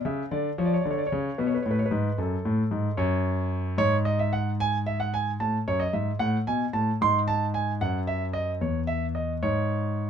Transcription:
0.05 C#3 E5
0.31 D3 D5
0.58 F3 C#5
0.65 D5
0.74 C#5
0.81 D5
0.85 D3
0.91 C#5
0.98 D5
1.07 C#5
1.12 C#3
1.38 B2 B4
1.47 C#5
1.54 B4
1.62 A2 C#5
1.71 B4
1.79 C#5
1.86 B4
1.91 G#2
2.18 F#2 A4
2.45 A2
2.71 G#2
2.97 F#2 C#5
3.78 G#2 C#5
4.05 D#5
4.19 E5
4.33 F#5
4.60 G#5
4.86 E5
5.00 F#5
5.14 G#5
5.40 A2 A5
5.68 F#2 C#5
5.80 D#5
5.93 G#2 E5
6.19 A2 F#5
6.47 B2 G#5
6.73 A2 A5
7.01 G#2 C6
7.28 A5
7.54 G#5
7.81 F#2 F#5
8.07 E5
8.33 D#5
8.61 E2 C#5
8.87 E5
9.15 D#5
9.43 G#2 C#5

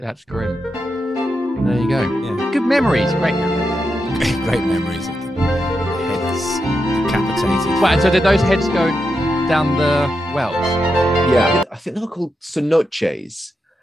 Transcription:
0.31 F1 F2 A4
0.42 C5
0.64 A#4
0.74 C4 A4 F5 A5
1.15 C4 G4 F5 A5
1.26 F4
1.48 E4
1.57 C2 A3 D4
1.78 E4
1.98 G3 C4 G4 G5 A#5
2.09 E4
2.29 F4
2.38 C4 G4 G5 A#5
2.58 E4
2.78 D2 F3 A3 A4 F5 A5
2.90 C5
3.11 A#4
3.20 A3 A4 F5 A5
3.62 A3 A#3 G4
3.84 F4
4.06 C2 C4 E4 G5
4.50 C4
4.62 E4
4.82 D4
4.92 C4
5.36 F1 F2 C4 D4 A4 F5 A5
5.48 C5
5.57 C4 F5 A5
5.70 A#4
5.78 F2 C4 A4 F5 A5
5.86 G4
5.93 A4
5.99 C4 F5 A5
6.20 F2 C4 G4 F5 A5
6.31 F4
6.42 C4 F5 A5
6.53 E4
6.62 C2 A3 C4 D4 G5 A#5
6.83 C4 E4 G5 A#5
7.03 C2 C4 G4 G5 A#5
7.16 E4
7.23 C4 G5 A#5
7.37 F4
7.45 C2 G3 C4 G4 G5 A#5
7.65 C4 E4 G5 A#5
7.85 D2 F3 A3 A4 F5 A5
7.98 C5
8.19 A#4
8.27 C2 A3 A4 F5 A5
8.40 G4
8.49 A#3
8.61 F4
8.70 C2 C4 E4 G5 A#5
8.82 D4
9.04 E4
9.13 F1 F2 C4 E4 F5 A5
9.60 C4 F4 F5 A5
9.72 C6
9.95 A#5
10.06 A5
10.49 F1 F2 F3 A3 C4 A4 C5 A5
10.61 E5 C6
10.83 D5 A#5
10.92 F3 A3 C4 A4 C5 A5
11.14 A4 F5
11.34 A3 A#4 C5 D5 G5
11.45 A4 F5

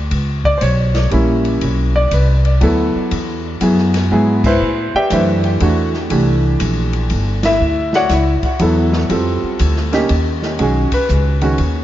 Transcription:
0.11 C#2, ride
0.44 D5, kick
0.58 B1 C5, hi-hat pedal, ride
0.62 C#5
0.95 snare, ride
1.11 A#1 G3 A#3 C#4 E4, ride
1.45 ride
1.61 B1, ride
1.96 D5
2.11 C2 B4, hi-hat pedal, ride
2.45 ride
2.61 D2 F#3 B3 E4 A4, ride
2.95 muted upright bass stroke
3.11 E2, ride
3.61 F#2 F#3 B3 E4 G#4, hi-hat pedal, ride
3.78 snare
3.94 snare, ride
4.11 G#2 F#3 B3 E4 G#4
4.44 E4 B4 C5 E5, kick, crash
4.61 A2
4.94 G4 D5 E5 G5, muted upright bass stroke
5.10 F#2 E3 A3 D4 E4 G4 B4 C5 E5, hi-hat pedal, ride
5.44 ride
5.60 E2 E3 A3 D4 F#4, ride
5.94 snare
6.10 C2 E3 A3 D4 G4, ride
6.60 A#1, hi-hat pedal, ride
6.93 ride
7.10 G1, ride
7.43 E4 E5, snare, ride
7.60 D2
7.93 F#4 C#5 D5 F#5, snare
8.09 C#2 E4 E5, snare, hi-hat pedal, ride
8.43 kick, ride
8.59 E2 F#3 B3 E4 A4, ride
8.93 snare
9.10 F2 G3 C4 F4 A4, ride
9.43 muted upright bass stroke
9.59 D2, hi-hat pedal, ride
9.76 snare
9.92 A#3 C#4 D#4 G4, snare, ride
10.09 D#2, ride
10.42 snare
10.59 B1 D#3 G#3 C#4 F#4 G#4, ride
10.92 B4, muted upright bass stroke, kick, ride
11.09 C#2, hi-hat pedal
11.41 D#3 G#3 C#4 F#4, ride
11.58 D#2, ride

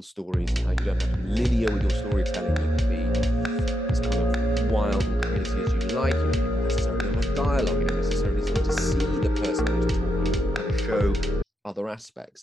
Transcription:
0.33 A#1 A#3 G#4 C5 C#5, kick
0.47 closed hi-hat
0.56 closed hi-hat
0.78 finger snap
1.00 closed hi-hat
1.14 kick
1.23 A#1
1.37 closed hi-hat
1.45 kick, closed hi-hat
1.67 finger snap
1.81 kick
1.90 closed hi-hat
2.12 kick
2.26 closed hi-hat
2.34 closed hi-hat
2.48 D#2
2.56 finger snap
2.79 A#1, kick, closed hi-hat
3.15 closed hi-hat
3.23 kick, closed hi-hat
3.45 finger snap
3.59 kick
3.68 closed hi-hat
3.89 A#1 A#4, kick
4.03 closed hi-hat
4.12 closed hi-hat
4.34 finger snap
4.57 closed hi-hat
4.70 kick
4.78 A#1
4.93 closed hi-hat
5.00 kick, closed hi-hat
5.23 finger snap
5.36 kick
5.45 closed hi-hat
5.67 kick
5.81 closed hi-hat
5.89 closed hi-hat
6.03 D#2
6.11 finger snap
6.33 A#1, kick, closed hi-hat
6.70 closed hi-hat
6.78 kick, closed hi-hat
7.00 F1, finger snap
7.14 kick
7.22 closed hi-hat
7.36 closed hi-hat
7.45 F1 F3 D#4 G4 A#4, kick
7.59 closed hi-hat
7.67 closed hi-hat
7.89 finger snap
8.11 closed hi-hat
8.25 kick
8.34 F1
8.47 closed hi-hat
8.56 kick, closed hi-hat, low woodblock
8.69 low woodblock
8.78 finger snap
8.92 kick
9.00 closed hi-hat, low woodblock
9.23 kick
9.36 closed hi-hat
9.45 closed hi-hat
9.58 A#1, low woodblock
9.67 finger snap
9.89 F1, kick, closed hi-hat
10.26 closed hi-hat
10.34 kick, closed hi-hat
10.56 finger snap
10.70 kick
10.78 closed hi-hat
10.92 low woodblock
11.00 D#1 D#3 D#4 G4 C#5, kick
11.15 closed hi-hat
11.23 closed hi-hat

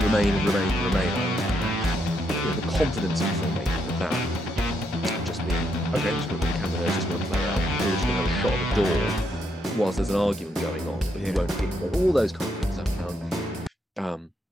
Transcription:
0.00 G2, kick, crash
0.23 E2, kick, crash
0.35 D2 D3
0.46 G2, snare, crash
0.69 B2, kick, crash
0.91 E2, kick, crash
1.03 G2
1.14 B2, crash
1.36 G2, snare, crash
1.48 E2, kick
1.59 A2, crash
1.82 E2, kick, crash
1.94 E2
2.06 E2, crash
2.17 E2
2.29 D2 D3, snare, crash
2.53 E2, muted distorted electric guitar stroke, crash
2.63 E2
2.75 E2, kick, crash
2.87 E2, muted distorted electric guitar stroke
2.97 E2, crash
3.10 E2
3.20 G2, snare, crash
3.32 E2, snare
3.43 E2, crash
3.55 E2, muted distorted electric guitar stroke
3.65 E2, kick, crash
3.78 E2
3.88 E2, crash
4.00 E2, muted distorted electric guitar stroke
4.11 B2, snare, crash
4.22 E2
4.35 E2, muted distorted electric guitar stroke, crash
4.46 E2, muted distorted electric guitar stroke
4.58 A#2, kick, crash
4.69 E2
4.81 E2, muted distorted electric guitar stroke, crash
4.93 E2
5.03 A2, snare, crash
5.15 E2, snare
5.27 E2, muted distorted electric guitar stroke, crash
5.38 E2
5.50 E2, kick, crash
5.62 E2
5.72 E2, crash
5.85 E2
5.96 D2 D3, snare, crash
6.19 E2, muted distorted electric guitar stroke, crash
6.30 E2
6.42 E2, kick, crash
6.53 E2, muted distorted electric guitar stroke
6.64 E2, crash
6.75 E2
6.86 G2, snare, crash
6.99 E2
7.10 E2, crash
7.21 muted distorted electric guitar stroke, snare
7.26 E2
7.33 G2, kick, crash
7.56 E2, kick, crash
7.67 D3
7.71 D2
7.79 G2, snare, crash
7.83 G2
8.02 B2, kick, crash
8.25 E2, kick
8.36 G2
8.47 B2, kick
8.71 G2, kick
8.83 E2, snare
8.95 A2, kick
9.08 snare
9.18 E2, kick, crash
9.32 E2
9.41 E2, closed hi-hat
9.54 E2
9.64 A2, snare, closed hi-hat
9.86 E2, closed hi-hat
9.97 A#2, kick
10.08 E2, closed hi-hat
10.24 E2
10.32 E2, closed hi-hat
10.46 E2
10.55 E2, snare, closed hi-hat
10.69 E2
10.79 E2, closed hi-hat
10.92 E2
11.01 E2, kick, closed hi-hat
11.14 E2
11.25 E2, closed hi-hat
11.36 D2, kick
11.48 E2, snare, closed hi-hat
11.59 G2, kick
11.71 E2, closed hi-hat
11.84 E2
11.93 E2, kick, closed hi-hat
12.07 E2
12.17 E2, closed hi-hat
12.40 A2, snare, closed hi-hat
12.63 G2, kick, closed hi-hat
12.75 E2
12.86 E2, kick, closed hi-hat
12.99 E2
13.09 E2, closed hi-hat
13.21 E2
13.31 A2, snare, closed hi-hat
13.54 E2, closed hi-hat

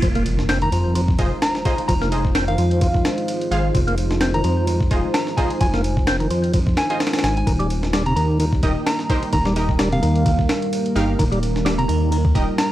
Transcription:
0.02 F1 F3 G#3 D#4 F4 C5, kick, ride, impact
0.15 A#3, ride
0.26 ride
0.39 snare
0.49 C4, snare, ride
0.62 D#3 A#5, ride
0.72 F2 F3 A#5, ride
0.95 F3, ride
1.08 kick
1.19 F1 F4 G#4 C5 D#5, kick, ride
1.42 A#5, snare, ride
1.55 snare
1.65 F4 G#4 C5 D#5, kick, ride
1.78 ride
1.88 F1 F3 A#5, kick, ride
2.02 A#3, snare
2.12 F4 G#4 C5 D#5, ride
2.25 kick
2.35 C4, snare, ride
2.48 D#3 F5, ride
2.58 F2 F3, ride
2.71 ride
2.81 F3, kick, ride
2.94 kick
3.05 snare, ride
3.18 ride
3.28 ride
3.41 ride
3.51 G#1 F4 G#4 C5 F5, ride
3.74 F1 F3, kick, ride
3.87 A#3, ride
3.98 ride
4.11 snare
4.21 C4, snare, ride
4.34 D#3 A#5, ride
4.44 F2 F3 A#5, ride
4.67 F3, ride
4.81 kick
4.91 F1 F4 G#4 C5 D#5, kick, ride
5.14 A#5, snare, ride
5.27 snare
5.37 F4 G#4 C5 D#5 G#5, kick, ride
5.50 ride
5.61 F1 F3 G#5, kick, ride
5.74 A#3, snare
5.84 ride
5.97 kick
6.07 C4, snare, ride
6.20 D#3, ride
6.30 F2 F3, ride
6.44 ride
6.54 F3, kick, ride
6.67 kick
6.77 G#5, snare, ride
6.90 F4 G#4 C5 D#5 G#5, ride
7.00 snare, ride
7.07 snare, ride
7.13 snare, ride
7.19 snare, ride
7.23 G#1 G#5, snare, ride
7.37 G#5, ride
7.47 D#1 D#3 G3 A#3 A#4, kick, ride
7.59 G3, ride
7.70 ride
7.83 snare
7.93 G3, snare, ride
8.06 C3 A#5, ride
8.16 D#2 D#3 A#5, ride
8.40 D#3, ride
8.53 kick
8.63 D#1 D#4 G4 A#4 D#5, kick, ride
8.86 A#5, snare, ride
8.99 snare
9.10 D#4 G4 A#4 C5, kick, ride
9.23 ride
9.33 D#1 D#3 A#5, kick, ride
9.45 G3, snare
9.56 D#4 G4 A#4 D#5, ride
9.69 kick
9.79 G3, snare, ride
9.92 C3 F5, ride
10.02 D#2 D#3, ride
10.16 ride
10.26 D#3, kick, ride
10.39 kick
10.49 snare, ride
10.62 ride
10.73 ride
10.86 ride
10.95 G1 D#4 G4 A#4 F5, ride
11.19 D#1 D#3 F4, kick, ride
11.32 G3, ride
11.43 ride
11.56 snare
11.65 G3, snare, ride
11.78 C3 A#5, ride
11.88 D#2 D#3 A#5, ride
12.11 D#3, ride
12.25 kick
12.35 D#1 D#4 G4 A#4 D#5, kick, ride
12.58 A#5, snare, ride

